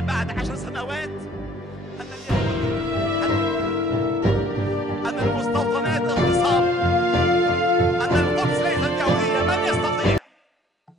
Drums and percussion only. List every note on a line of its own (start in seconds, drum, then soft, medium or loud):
0.37 taiko medium
1.33 taiko medium
2.29 concert bass drum medium
2.29 taiko loud
2.29 crash medium
2.63 taiko mid medium
3.92 taiko mid medium
4.24 taiko loud
4.57 taiko mid medium
5.85 taiko mid medium
6.17 taiko loud
6.50 taiko mid medium
7.79 taiko mid medium
8.11 taiko loud
8.43 taiko mid medium
9.72 taiko mid medium
10.05 taiko loud